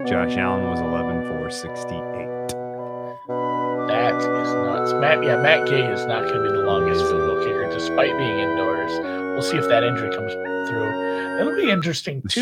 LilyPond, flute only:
\new Staff \with { instrumentName = "Flute" } { \time 6/8 \key b \minor \tempo 4. = 42 fis''8 b''8 fis''8 b''8 fis''8 b''8 | b''8 d'''4 e'''8 fis'''4 | e'''8 d'''4 cis'''8 b''4 | cis'''8 e'''8. r16 fis'''8 g'''8. e'''16 | }